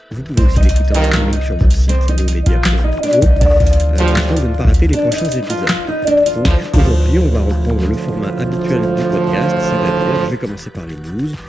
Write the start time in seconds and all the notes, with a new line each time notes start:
0.37 C2 C4 C5, kick, closed hi-hat
0.56 C2 D#4 D#5, kick, closed hi-hat
0.63 closed hi-hat
0.69 closed hi-hat
0.76 closed hi-hat
0.94 C2 G2 D#3 F3 F4, closed hi-hat
1.04 closed hi-hat
1.12 snare, clap, closed hi-hat
1.32 D#4 D#5, closed hi-hat
1.61 C2, kick
1.70 closed hi-hat
1.89 C4 C5, closed hi-hat
2.08 D#4 D#5, closed hi-hat, open hi-hat
2.18 closed hi-hat
2.28 closed hi-hat
2.46 A#1 F3 F4, kick, closed hi-hat
2.64 snare, clap, closed hi-hat
2.84 D#4 D#5
3.03 D4 D5, closed hi-hat
3.13 closed hi-hat
3.22 C2 D#4 D#5, kick, closed hi-hat
3.41 D2 D4 D5, kick, closed hi-hat
3.60 D2 F3 F4, kick, closed hi-hat
3.67 closed hi-hat
3.73 closed hi-hat
3.80 closed hi-hat
3.98 D2 A2 F3 G3 G4, closed hi-hat
4.08 closed hi-hat
4.16 snare, clap, closed hi-hat
4.37 F3 F4, closed hi-hat
4.65 D2, kick
4.74 closed hi-hat
4.93 D4 D5, closed hi-hat
5.12 D#4 D#5, closed hi-hat, open hi-hat
5.18 closed hi-hat
5.25 closed hi-hat
5.32 closed hi-hat
5.50 F3 F4, closed hi-hat
5.68 snare, clap, closed hi-hat
5.88 D#4 D#5
6.07 D4 D5, closed hi-hat
6.26 F3 F4, closed hi-hat
6.45 D2 A2 F3, kick, snare
6.73 D2 A2 F3, kick, crash